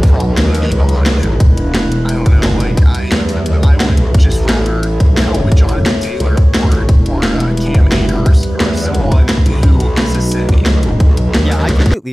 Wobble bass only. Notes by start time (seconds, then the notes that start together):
0.03 B1
0.37 D#2
0.72 C#2
1.23 A1
1.40 E1
2.26 F#1
3.12 E2
3.97 B1
4.14 A1
5.00 B1
5.52 A1
6.20 C#2
6.72 A1
6.89 E1
7.74 F#1
8.60 E2
9.46 B1
9.63 B1
10.49 C#2
11.00 B1
11.34 D#2
11.69 C#2